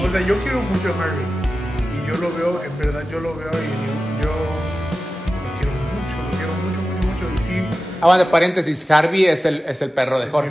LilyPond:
<<
  \new Staff \with { instrumentName = "Tonewheel organ" } { \time 4/4 \key b \minor \tempo 4 = 86 << { eis''8 r2. r8 | r1 | r1 | } \\ { <b d' fis' d''>1 | <b d' fis'>1 | <fis b d'>1 | } >> }
  \new Staff \with { instrumentName = "Tenor saxophone" } { \time 4/4 \key b \minor a16 b8 a16 b16 e'16 a'8 fis'4 r4 | r4 a16 b16 d'2 e'16 b16 | a8 b4 r2 b16 d'16 | }
  \new Staff \with { instrumentName = "Distorted electric guitar" } { \clef bass \time 4/4 \key b \minor b,4 fis4 b,8 a8 r4 | r4 a4 e4 r8 fis8 | b,4 fis4 b,8 a8 r4 | }
  \new Staff \with { instrumentName = "Distorted electric guitar" } { \clef bass \time 4/4 \key b \minor b,4 fis4 b,8 a8 r4 | r4 a4 e4 r8 fis8 | b,4 fis4 b,8 a8 r4 | }
  \new Staff \with { instrumentName = "Picked electric bass" } { \clef bass \time 4/4 \key b \minor b,,4 fis,4 b,,8 a,8 r4 | r4 a,4 e,4 r8 fis,8 | b,,4 fis,4 b,,8 a,8 r4 | }
  \new DrumStaff \with { instrumentName = "Drums" } \drummode { \time 4/4 <cymc bd>8 hho8 <hho sn>8 hho8 <hho bd>8 <hho bd>8 <hho sn>8 hho8 | <hho bd>8 hho8 <hho sn>8 hho8 <hho bd>8 hho8 <hho sn>8 <hho bd>8 | <hho bd>8 hho8 <hho sn>8 hho8 <hho bd>8 <hho bd>8 <hho sn>8 hho8 | }
>>